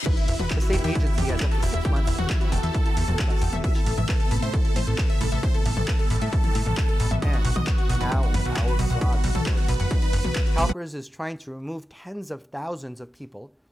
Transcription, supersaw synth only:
X:1
M:4/4
L:1/16
Q:1/4=134
K:Em
V:1 name="Supersaw synth"
B E E B E E E G E E G E z A E E | G E E F E E A8- A z | e A A e A A A c A A c A A e A A | c A A A A A A8- A z |
^d F F d F F F B F F B F F B F F | B F F A F F B8- B z |]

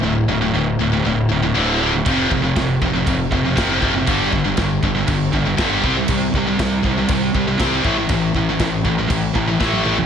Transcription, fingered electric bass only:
X:1
M:4/4
L:1/8
Q:1/4=119
K:Dm
V:1 name="Fingered electric bass" clef=bass
D,,, D,,, D,,, D,,, D,,, D,,, D,,,2 | F,,, F,,, F,,, F,,, F,,, F,,, ^F,,,2 | G,,, G,,, G,,, G,,, G,,, G,,, G,,, C,, | C,, C,, C,, C,, C,, C,, C,, A,,, |
A,,, A,,, A,,, A,,, A,,, A,,, A,,,2 |]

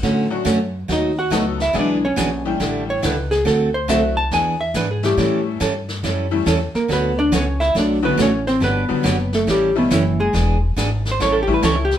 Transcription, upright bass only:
X:1
M:4/4
L:1/8
Q:"Swing" 1/4=140
K:D
V:1 name="Upright bass" clef=bass
A,,2 F,,2 ^D,,2 C,,2 | B,,,2 _B,,,2 A,,,2 C,,2 | D,,2 =C,,2 E,,2 ^G,,2 | A,,2 G,,2 F,,2 E,, z |
D,,2 C,,2 B,,,2 A,,,2 | G,,, z F,,,2 A,,,2 F,,,2 | E,,,2 ^G,,,2 A,,,2 C,,2 |]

